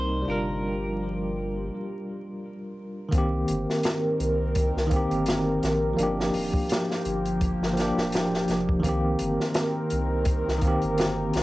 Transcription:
Already playing: sub bass C2, ambient pad C3 A#3 D#4, tine electric piano G3 C4 D#4 A#4, clean electric guitar C5
0.22 tine electric piano G3 D4
0.26 sub bass G1, ambient pad F3 G4, tine electric piano F4, clean electric guitar A#4
0.31 tine electric piano A#4
3.09 tine electric piano D#3 A#3, kick, closed hi-hat
3.13 sub bass C2, ambient pad D#3 C4 A#4, tine electric piano C4
3.18 tine electric piano G4
3.48 sub bass G1, closed hi-hat
3.70 snare
3.83 snare, closed hi-hat
4.20 sub bass C2, closed hi-hat
4.55 kick, closed hi-hat
4.76 sub bass C2, snare
4.87 tine electric piano D#3 A#3
4.91 tine electric piano C4, kick, closed hi-hat
4.96 tine electric piano G4
5.11 sub bass G1, closed hi-hat
5.26 snare, closed hi-hat
5.63 sub bass A#1, snare, closed hi-hat
5.93 tine electric piano F3 A#3, ambient pad F3 A#3 G4
5.98 sub bass G1, tine electric piano D4, closed hi-hat
6.03 tine electric piano G4
6.20 snare
6.34 sub bass D1, open hi-hat
6.54 kick
6.69 snare, closed hi-hat
6.91 snare
7.05 sub bass G1, closed hi-hat
7.25 closed hi-hat
7.41 kick, closed hi-hat
7.60 sub bass G1, snare
7.73 tine electric piano F3 A#3
7.77 tine electric piano D4, snare, closed hi-hat
7.82 tine electric piano G4
7.97 sub bass D1, snare
8.12 snare, closed hi-hat
8.34 snare
8.48 sub bass F1, snare, closed hi-hat
8.69 kick
8.80 sub bass C2, tine electric piano D#3 A#3, ambient pad D#3 C4 A#4, kick
8.84 tine electric piano C4, closed hi-hat
8.89 tine electric piano G4
9.19 sub bass G1, closed hi-hat
9.40 snare
9.54 snare, closed hi-hat
9.90 sub bass C2, closed hi-hat
10.25 kick, closed hi-hat
10.48 sub bass C2, snare
10.59 tine electric piano D#3 A#3, kick, closed hi-hat
10.65 tine electric piano C4 G4
10.82 sub bass G1, closed hi-hat
10.98 snare, closed hi-hat
11.33 sub bass A#1, snare, closed hi-hat

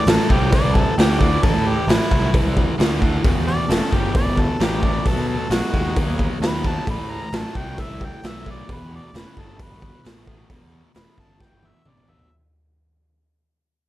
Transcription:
Already playing: harmonica D5
0.07 picked electric bass A1, overdriven electric guitar A2 F#3, harmonica A4, snare, open hi-hat
0.30 picked electric bass C2, overdriven electric guitar A2 F#3, harmonica G4, kick
0.52 overdriven electric guitar A2 E3, harmonica D5, kick, open hi-hat
0.64 picked electric bass C2
0.75 harmonica A4, kick
0.98 picked electric bass D2, overdriven electric guitar A2 E3, harmonica G4, snare, open hi-hat
1.21 overdriven electric guitar A2 E3, harmonica D5, kick
1.43 picked electric bass A1, overdriven electric guitar A2 E3, harmonica A4, kick, open hi-hat
1.54 picked electric bass A2
1.68 harmonica G4
1.87 picked electric bass A1, overdriven electric guitar A2 F#3, harmonica E4, snare, open hi-hat
2.11 picked electric bass C2, overdriven electric guitar A2 F#3, kick
2.33 overdriven electric guitar A2 E3, kick, open hi-hat
2.45 picked electric bass C2
2.57 kick
2.78 picked electric bass D2, overdriven electric guitar A2 E3, snare, open hi-hat
3.01 overdriven electric guitar A2 E3, kick
3.24 picked electric bass E1, overdriven electric guitar E2 B2, kick, open hi-hat
3.35 picked electric bass E2
3.48 harmonica D5
3.69 picked electric bass E1, overdriven electric guitar E2 C#3, harmonica A4, snare, open hi-hat
3.92 picked electric bass G1, overdriven electric guitar E2 C#3, harmonica G4, kick
4.15 overdriven electric guitar E2 B2, harmonica D5, kick, open hi-hat
4.26 picked electric bass G1
4.37 harmonica A4, kick
4.60 picked electric bass A1, overdriven electric guitar E2 B2, harmonica G4, snare, open hi-hat
4.82 overdriven electric guitar E2 B2, harmonica D5, kick
5.05 picked electric bass B1, overdriven electric guitar B2 F#3, harmonica A4, kick, open hi-hat
5.16 picked electric bass B2
5.29 harmonica A4
5.50 picked electric bass B1, overdriven electric guitar B2 G#3, harmonica F#4, snare, open hi-hat
5.73 picked electric bass D#2, overdriven electric guitar B2 G#3, kick
5.96 overdriven electric guitar B2 F#3, kick, open hi-hat
6.07 picked electric bass D#2
6.19 kick
6.40 picked electric bass D#2, overdriven electric guitar B2 F#3, harmonica B5, snare, open hi-hat
6.64 overdriven electric guitar B2 F#3, harmonica A5, kick
6.87 picked electric bass A1, overdriven electric guitar A2 E3, harmonica B5, kick, open hi-hat
6.99 picked electric bass A2
7.11 harmonica A#5
7.32 picked electric bass A1, overdriven electric guitar A2 F#3, harmonica A5, snare, open hi-hat
7.55 picked electric bass C2, overdriven electric guitar A2 F#3, harmonica G5, kick
7.78 overdriven electric guitar A2 E3, harmonica E5, kick, open hi-hat
7.90 picked electric bass C2
8.01 harmonica G5, kick
8.23 picked electric bass B1, overdriven electric guitar A2 E3, harmonica E5, snare, open hi-hat
8.46 overdriven electric guitar A2 E3, kick
8.51 harmonica D5
8.68 picked electric bass E1, overdriven electric guitar E2 B2, kick, open hi-hat
8.72 harmonica B4
8.80 picked electric bass E2
8.95 harmonica D5
9.13 picked electric bass E1, overdriven electric guitar E2 C#3, harmonica B4, snare, open hi-hat
9.36 picked electric bass G1, overdriven electric guitar E2 C#3, harmonica A4, kick
9.59 overdriven electric guitar E2 B2, harmonica B4, kick, open hi-hat
9.70 picked electric bass G1
9.82 kick
10.04 picked electric bass A1, overdriven electric guitar E2 B2, snare, open hi-hat
10.27 overdriven electric guitar E2 B2, kick
10.50 picked electric bass E1, overdriven electric guitar E2 B2, kick, open hi-hat
10.62 picked electric bass E2
10.95 picked electric bass E1, overdriven electric guitar E2 C#3, harmonica B5, snare, open hi-hat
11.17 picked electric bass G1, overdriven electric guitar E2 C#3, harmonica A5, kick
11.40 overdriven electric guitar E2 B2, harmonica G5, kick, snare
11.52 picked electric bass G1
11.63 high tom
11.67 harmonica E5
11.85 picked electric bass A1, overdriven electric guitar E2 B2, harmonica D5, mid tom
11.97 mid tom
12.07 overdriven electric guitar E2 B2, harmonica E5, floor tom
12.19 floor tom

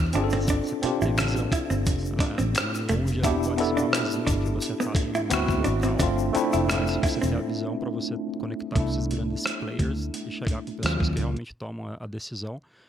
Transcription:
Already playing: fingered electric bass E2, tine electric piano B3 D4 E4 G4
0.13 fingered electric bass G1, tine electric piano C4 D4 F4 G#4, hollow-body jazz guitar D4, closed hi-hat, shaker
0.24 tine electric piano A4
0.30 hollow-body jazz guitar C4, closed hi-hat, shaker
0.47 hollow-body jazz guitar D4, kick, closed hi-hat, shaker
0.67 shaker
0.82 tine electric piano C4 D4 F4 G4, muted hollow-body jazz guitar stroke, muted fingered electric bass stroke, closed hi-hat
1.02 fingered electric bass A1, hollow-body jazz guitar E4, shaker
1.18 finger snap, muted hollow-body jazz guitar stroke, cross-stick, closed hi-hat, shaker
1.36 shaker
1.52 hollow-body jazz guitar E4, muted fingered electric bass stroke, kick, closed hi-hat, shaker
1.70 fingered electric bass G1, hollow-body jazz guitar C4, shaker
1.86 fingered electric bass F1, muted hollow-body jazz guitar stroke, kick, closed hi-hat, shaker
2.05 shaker
2.19 hollow-body jazz guitar D4, kick, closed hi-hat
2.38 fingered electric bass A1, hollow-body jazz guitar C4, closed hi-hat, shaker
2.55 finger snap, cross-stick, closed hi-hat, shaker
2.75 cross-stick, shaker
2.89 fingered electric bass F1, hollow-body jazz guitar A3, closed hi-hat, shaker
3.07 closed hi-hat, shaker
3.23 fingered electric bass E1, tine electric piano B3 D4 E4 G4, hollow-body jazz guitar E4, kick, closed hi-hat, shaker
3.43 shaker
3.57 tine electric piano B3 D4 E4 A4, muted hollow-body jazz guitar stroke, closed hi-hat
3.77 hollow-body jazz guitar D4, shaker
3.93 finger snap, cross-stick, closed hi-hat, shaker
4.11 shaker
4.27 fingered electric bass G1, hollow-body jazz guitar D4, kick, closed hi-hat, shaker
4.45 shaker
4.61 closed hi-hat, shaker
4.80 hollow-body jazz guitar B3, shaker
4.95 muted hollow-body jazz guitar stroke, kick, closed hi-hat
5.14 hollow-body jazz guitar E4, closed hi-hat, shaker
5.30 fingered electric bass D2, tine electric piano B3 C4 E4 F#4, finger snap, muted hollow-body jazz guitar stroke, cross-stick, closed hi-hat, shaker
5.49 fingered electric bass D2, kick, cross-stick, shaker
5.64 fingered electric bass G#1, hollow-body jazz guitar D4, closed hi-hat, shaker
5.82 hollow-body jazz guitar C4, closed hi-hat, shaker
5.99 fingered electric bass G1, tine electric piano A3 C4 D4 F4, hollow-body jazz guitar D4, kick, closed hi-hat, shaker
6.18 shaker
6.33 tine electric piano A3 C4 D4 E4, muted hollow-body jazz guitar stroke, muted fingered electric bass stroke, closed hi-hat, shaker
6.52 fingered electric bass F1, hollow-body jazz guitar E4, closed hi-hat, shaker
6.69 finger snap, muted hollow-body jazz guitar stroke, cross-stick, closed hi-hat, shaker
6.87 cross-stick, shaker
7.03 hollow-body jazz guitar E4, muted fingered electric bass stroke, kick, open hi-hat, shaker
7.22 fingered electric bass E1, hollow-body jazz guitar C4, closed hi-hat, shaker
8.73 fingered electric bass C2, tine electric piano A3 B3, kick, closed hi-hat
8.77 tine electric piano D4 E4
9.11 closed hi-hat
9.46 cross-stick, closed hi-hat
9.79 fingered electric bass D2, kick, closed hi-hat
10.14 closed hi-hat
10.47 kick, closed hi-hat
10.67 closed hi-hat
10.82 fingered electric bass D#2, tine electric piano F#3 G#3 C#4 F4, cross-stick, closed hi-hat
11.00 fingered electric bass D#2, kick, cross-stick
11.17 fingered electric bass C#2, closed hi-hat

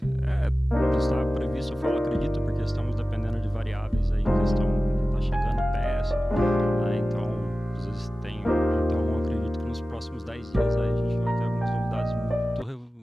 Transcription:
0.02 upright bass C2
0.71 grand piano A#3 D4
0.76 grand piano D#4 G4
0.82 grand piano C5
1.82 grand piano D#4 F4 A#4 D5
2.15 upright bass G1
3.93 upright bass E1
4.25 upright bass F1, grand piano G3 G#3 D#4 F4 C5
5.32 grand piano G#5
5.58 grand piano F5
5.84 grand piano D#5
6.11 grand piano D5
6.31 grand piano G#3 D4
6.36 upright bass A#1, grand piano F4 G4
6.42 grand piano C5
8.45 upright bass D#2, grand piano A#3 D#4 F4 G4
8.49 grand piano C5
10.55 upright bass A#1, grand piano G4 A#4 D5
11.26 grand piano A#5
11.61 grand piano G5
11.96 grand piano D#5
12.31 grand piano D5

